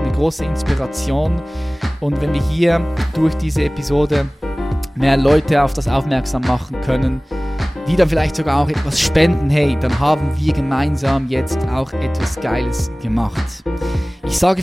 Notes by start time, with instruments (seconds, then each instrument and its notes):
Already playing: sub bass C2, grand piano G3 D#4 C5
0.10 kick
0.39 sub bass C2, grand piano G3 D#4 C5
0.67 kick, snare, clap
0.83 grand piano G3 D#4 C5
0.97 sub bass C2
1.25 grand piano G3 D#4 C5, kick
1.54 sub bass C2
1.83 kick, snare, clap
2.12 sub bass C2, grand piano G3 D#4 C5
2.27 sub bass C2, grand piano G3 D#4 C5
2.41 kick
2.69 sub bass C2, grand piano G3 D#4 C5
2.98 kick, snare, clap
3.13 grand piano G3 D#4 C5
3.27 sub bass C2
3.56 grand piano G3 D4 A#4, kick
3.85 sub bass G1
4.14 kick, snare, clap
4.42 sub bass G1, grand piano G3 D4 A#4
4.57 sub bass G1, grand piano G3 D4 F4
4.71 kick
5.00 sub bass G1, grand piano G3 D4 F4
5.29 kick, snare, clap
5.44 grand piano G3 D4 C5
5.58 sub bass G1
5.86 grand piano G3 D4 F4, kick
6.16 sub bass G1
6.45 kick, snare, clap
6.73 sub bass G1, grand piano G3 D4 A#4
6.89 sub bass G1, grand piano G3 D4 A#4
7.02 kick
7.31 sub bass G1, grand piano G3 D4 A#4
7.60 kick, snare, clap
7.75 grand piano G3 D4 C5
7.89 sub bass G1
8.18 grand piano G3 D#4 A#4, kick
8.47 sub bass D#2
8.76 kick, snare, clap
9.04 sub bass D#2, grand piano G3 D#4 A#4
9.20 sub bass D#2, grand piano G3 D#4 G4
9.33 kick
9.62 sub bass D#2, grand piano G3 D#4 A#4
9.91 kick, snare, clap
10.06 grand piano G3 D#4 A#4
10.20 sub bass D#2
10.48 grand piano G3 D#4 A#4, kick
10.77 sub bass D#2
11.06 kick, snare, clap
11.35 sub bass D#2, grand piano G3 D#4 A#4
11.50 sub bass D#2, grand piano G3 D#4 G4
11.64 kick
11.92 sub bass D#2, grand piano G3 D#4 C5
12.21 kick, snare, clap
12.36 grand piano G3 D#4 A#4
12.50 sub bass A#1, grand piano F3 D4 A#4
12.79 kick
13.08 sub bass A#1
13.37 kick, snare, clap
13.66 sub bass A#1, grand piano F3 D4 A#4
13.81 sub bass A#1, grand piano F3 D4 A#4
13.95 kick
14.23 sub bass A#1, grand piano F3 D4 A#4